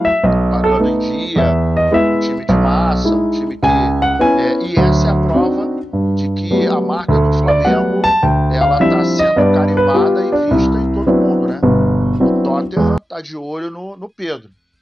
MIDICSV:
0, 0, Header, 1, 2, 480
1, 0, Start_track
1, 0, Tempo, 563910
1, 1174, Time_signature, 4, 2, 24, 8
1, 3088, Tempo, 577478
1, 6448, Tempo, 566572
1, 10945, End_track
2, 0, Start_track
2, 0, Title_t, "Grand piano"
2, 0, Program_c, 0, 0
2, 41, Note_on_c, 0, 76, 88
2, 195, Note_off_c, 0, 76, 0
2, 200, Note_on_c, 0, 35, 75
2, 209, Note_on_c, 0, 75, 69
2, 530, Note_off_c, 0, 75, 0
2, 542, Note_on_c, 0, 69, 89
2, 625, Note_off_c, 0, 35, 0
2, 633, Note_off_c, 0, 69, 0
2, 677, Note_on_c, 0, 57, 55
2, 682, Note_on_c, 0, 59, 51
2, 683, Note_on_c, 0, 63, 57
2, 1031, Note_off_c, 0, 57, 0
2, 1033, Note_off_c, 0, 59, 0
2, 1034, Note_off_c, 0, 63, 0
2, 1157, Note_on_c, 0, 40, 71
2, 1176, Note_on_c, 0, 76, 75
2, 1493, Note_off_c, 0, 76, 0
2, 1503, Note_on_c, 0, 75, 88
2, 1581, Note_off_c, 0, 40, 0
2, 1630, Note_on_c, 0, 56, 60
2, 1633, Note_on_c, 0, 59, 55
2, 1636, Note_on_c, 0, 64, 64
2, 1647, Note_off_c, 0, 75, 0
2, 1652, Note_on_c, 0, 76, 87
2, 1982, Note_off_c, 0, 56, 0
2, 1984, Note_off_c, 0, 59, 0
2, 1986, Note_off_c, 0, 64, 0
2, 2096, Note_off_c, 0, 76, 0
2, 2118, Note_on_c, 0, 35, 82
2, 2539, Note_off_c, 0, 35, 0
2, 2589, Note_on_c, 0, 56, 54
2, 2593, Note_on_c, 0, 63, 48
2, 2598, Note_on_c, 0, 64, 59
2, 2942, Note_off_c, 0, 56, 0
2, 2944, Note_off_c, 0, 63, 0
2, 2947, Note_off_c, 0, 64, 0
2, 3086, Note_on_c, 0, 37, 76
2, 3095, Note_on_c, 0, 80, 92
2, 3408, Note_off_c, 0, 80, 0
2, 3415, Note_on_c, 0, 78, 94
2, 3502, Note_off_c, 0, 37, 0
2, 3558, Note_on_c, 0, 59, 59
2, 3560, Note_off_c, 0, 78, 0
2, 3563, Note_on_c, 0, 61, 55
2, 3568, Note_on_c, 0, 64, 60
2, 3573, Note_on_c, 0, 80, 89
2, 3903, Note_off_c, 0, 59, 0
2, 3905, Note_off_c, 0, 61, 0
2, 3908, Note_off_c, 0, 64, 0
2, 4012, Note_off_c, 0, 80, 0
2, 4034, Note_on_c, 0, 38, 78
2, 4037, Note_on_c, 0, 54, 72
2, 4458, Note_off_c, 0, 38, 0
2, 4460, Note_off_c, 0, 54, 0
2, 4512, Note_on_c, 0, 60, 49
2, 4515, Note_on_c, 0, 62, 51
2, 4515, Note_on_c, 0, 63, 46
2, 4520, Note_on_c, 0, 66, 57
2, 4868, Note_off_c, 0, 60, 0
2, 4869, Note_off_c, 0, 62, 0
2, 4869, Note_off_c, 0, 63, 0
2, 4872, Note_off_c, 0, 66, 0
2, 5002, Note_on_c, 0, 43, 57
2, 5424, Note_off_c, 0, 43, 0
2, 5481, Note_on_c, 0, 54, 52
2, 5481, Note_on_c, 0, 57, 49
2, 5483, Note_on_c, 0, 55, 51
2, 5487, Note_on_c, 0, 59, 56
2, 5831, Note_off_c, 0, 54, 0
2, 5831, Note_off_c, 0, 57, 0
2, 5832, Note_off_c, 0, 55, 0
2, 5834, Note_off_c, 0, 59, 0
2, 5961, Note_on_c, 0, 38, 70
2, 5976, Note_on_c, 0, 69, 65
2, 6291, Note_on_c, 0, 74, 85
2, 6292, Note_off_c, 0, 69, 0
2, 6382, Note_off_c, 0, 38, 0
2, 6429, Note_on_c, 0, 78, 85
2, 6436, Note_on_c, 0, 55, 44
2, 6437, Note_on_c, 0, 54, 52
2, 6439, Note_off_c, 0, 74, 0
2, 6440, Note_on_c, 0, 57, 43
2, 6440, Note_on_c, 0, 59, 55
2, 6758, Note_off_c, 0, 78, 0
2, 6758, Note_on_c, 0, 81, 103
2, 6787, Note_off_c, 0, 55, 0
2, 6788, Note_off_c, 0, 54, 0
2, 6789, Note_off_c, 0, 57, 0
2, 6789, Note_off_c, 0, 59, 0
2, 6915, Note_off_c, 0, 81, 0
2, 6920, Note_on_c, 0, 79, 65
2, 6922, Note_on_c, 0, 38, 63
2, 7245, Note_on_c, 0, 77, 88
2, 7246, Note_off_c, 0, 79, 0
2, 7346, Note_off_c, 0, 38, 0
2, 7400, Note_off_c, 0, 77, 0
2, 7405, Note_on_c, 0, 53, 61
2, 7407, Note_on_c, 0, 55, 52
2, 7407, Note_on_c, 0, 62, 50
2, 7408, Note_on_c, 0, 60, 48
2, 7411, Note_on_c, 0, 64, 62
2, 7413, Note_on_c, 0, 76, 88
2, 7731, Note_off_c, 0, 76, 0
2, 7738, Note_on_c, 0, 75, 94
2, 7752, Note_off_c, 0, 53, 0
2, 7753, Note_off_c, 0, 55, 0
2, 7753, Note_off_c, 0, 60, 0
2, 7753, Note_off_c, 0, 62, 0
2, 7755, Note_off_c, 0, 64, 0
2, 7882, Note_on_c, 0, 59, 71
2, 7884, Note_on_c, 0, 43, 75
2, 7885, Note_off_c, 0, 75, 0
2, 7896, Note_on_c, 0, 74, 80
2, 8212, Note_off_c, 0, 74, 0
2, 8227, Note_on_c, 0, 71, 86
2, 8305, Note_off_c, 0, 59, 0
2, 8306, Note_off_c, 0, 43, 0
2, 8367, Note_on_c, 0, 55, 52
2, 8371, Note_off_c, 0, 71, 0
2, 8373, Note_on_c, 0, 59, 50
2, 8375, Note_on_c, 0, 65, 59
2, 8375, Note_on_c, 0, 67, 71
2, 8694, Note_off_c, 0, 67, 0
2, 8696, Note_on_c, 0, 62, 77
2, 8715, Note_off_c, 0, 55, 0
2, 8718, Note_off_c, 0, 59, 0
2, 8719, Note_off_c, 0, 65, 0
2, 8827, Note_on_c, 0, 63, 42
2, 8845, Note_off_c, 0, 62, 0
2, 8854, Note_on_c, 0, 36, 71
2, 8863, Note_off_c, 0, 63, 0
2, 8863, Note_on_c, 0, 64, 61
2, 9269, Note_off_c, 0, 36, 0
2, 9320, Note_off_c, 0, 64, 0
2, 9326, Note_on_c, 0, 54, 61
2, 9326, Note_on_c, 0, 59, 53
2, 9328, Note_on_c, 0, 62, 53
2, 9329, Note_on_c, 0, 60, 54
2, 9332, Note_on_c, 0, 64, 62
2, 9670, Note_off_c, 0, 54, 0
2, 9670, Note_off_c, 0, 59, 0
2, 9671, Note_off_c, 0, 62, 0
2, 9672, Note_off_c, 0, 60, 0
2, 9673, Note_off_c, 0, 64, 0
2, 9800, Note_on_c, 0, 31, 74
2, 9804, Note_on_c, 0, 47, 73
2, 10220, Note_off_c, 0, 31, 0
2, 10222, Note_off_c, 0, 47, 0
2, 10287, Note_on_c, 0, 54, 54
2, 10290, Note_on_c, 0, 59, 47
2, 10290, Note_on_c, 0, 62, 45
2, 10291, Note_on_c, 0, 60, 47
2, 10293, Note_on_c, 0, 64, 57
2, 10630, Note_off_c, 0, 54, 0
2, 10631, Note_off_c, 0, 59, 0
2, 10632, Note_off_c, 0, 60, 0
2, 10632, Note_off_c, 0, 62, 0
2, 10633, Note_off_c, 0, 64, 0
2, 10764, Note_on_c, 0, 56, 70
2, 10766, Note_on_c, 0, 40, 67
2, 10945, Note_off_c, 0, 40, 0
2, 10945, Note_off_c, 0, 56, 0
2, 10945, End_track
0, 0, End_of_file